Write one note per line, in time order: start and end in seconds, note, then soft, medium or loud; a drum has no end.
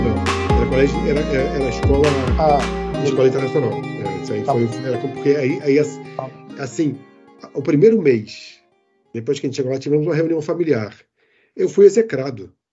0.00 2.89 G#3 medium
0.00 2.90 G#3 medium
0.00 2.90 A#3 medium
0.00 2.90 C#4 medium
0.00 2.90 F4 medium
0.00 0.14 G4 medium
0.00 2.91 A#4 medium
0.00 2.90 C#5 medium
0.05 0.47 F2 loud
0.16 0.26 G#4 medium
0.27 0.48 G4 medium
0.27 clap loud
0.49 1.79 A#1 loud
0.49 0.70 G#4 medium
0.49 kick loud
0.72 0.92 G4 medium
0.94 1.14 G#4 medium
1.16 1.36 D#4 loud
1.39 1.59 F4 medium
1.61 1.92 G4 medium
1.83 2.26 F2 loud
1.83 kick medium
1.94 2.04 G#4 medium
2.05 2.25 G4 medium
2.05 clap loud
2.27 2.91 A#1 loud
2.27 2.48 G#4 medium
2.27 kick medium
2.49 2.91 G4 medium
2.61 clap medium
2.91 6.46 C3 medium
2.91 5.78 D#3 medium
2.91 6.46 C4 medium
2.91 5.79 C4 medium
2.91 3.14 D#4 loud
2.91 6.46 D#4 medium
2.91 6.46 G4 medium
2.97 5.80 G4 medium
3.16 3.36 F4 medium
3.38 3.70 G4 medium
3.72 3.82 G#4 medium
3.83 4.03 G4 medium
4.05 4.25 G#4 medium
4.28 4.48 G4 medium
4.50 4.70 G#4 medium
4.72 4.92 D#4 loud
4.94 5.14 F4 medium
5.16 5.48 G4 medium
5.50 5.60 G#4 medium
5.61 5.81 G4 medium
5.82 6.49 D#3 medium
5.82 6.50 C4 soft
5.82 6.50 G4 medium
5.82 6.03 G#4 medium
6.05 6.47 G4 medium
6.47 10.00 G#3 medium
6.47 10.02 G#3 medium
6.47 10.02 A#3 medium
6.47 10.01 C#4 medium
6.47 6.70 D#4 medium
6.47 10.02 F4 medium
6.47 10.02 C#5 medium
6.52 10.03 A#4 medium
6.72 6.92 F4 medium
6.94 7.25 G4 medium
7.27 7.38 G#4 medium
7.39 7.59 G4 medium
7.61 7.81 G#4 medium
7.83 8.03 G4 medium
8.05 8.25 G#4 medium
8.28 8.48 D#4 loud
8.50 8.70 F4 medium
8.72 9.03 G4 medium
9.05 9.15 G#4 medium
9.16 9.37 G4 medium
9.39 9.59 G#4 medium
9.61 10.03 G4 medium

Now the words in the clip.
não. Era colégio, era, era escola, ah, escola internacional. É, isso aí tá foi, era, porque aí, aí tá assim, o primeiro mês, depois que a gente chegou lá, tivemos uma reunião familiar. Eu fui execrado.